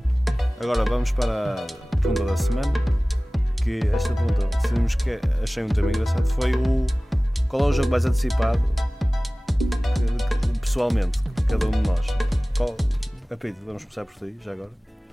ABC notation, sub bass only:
X:1
M:4/4
L:1/16
Q:1/4=127
K:Em
V:1 name="Sub bass" clef=bass
B,,,2 A,,, B,,, z2 F,,,4- F,,, z4 z | E,,2 D,, E,, z2 B,,,4- B,,, z3 B,,, z | E,,2 D,, E,, z2 B,,,4- B,,, z4 z | E,,2 D,, E,, z2 B,,,4- B,,, z3 B,,, z |
E,,2 D,, E,, z2 B,,,4- B,,, z4 z | B,,,2 A,,, B,,, z2 F,,,4- F,,, z3 F,,, z | B,,,2 A,,, B,,, z2 F,,,4- F,,, z4 z |]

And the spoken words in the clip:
Agora vamos para a pergunta da semana. Que esta pergunta, decidimos que achei um tema engraçado. Foi o. Qual é o jogo mais antecipado que- que- pessoalmente, que cada um de nós? Qual, Apito, vamos começar por ti, já agora.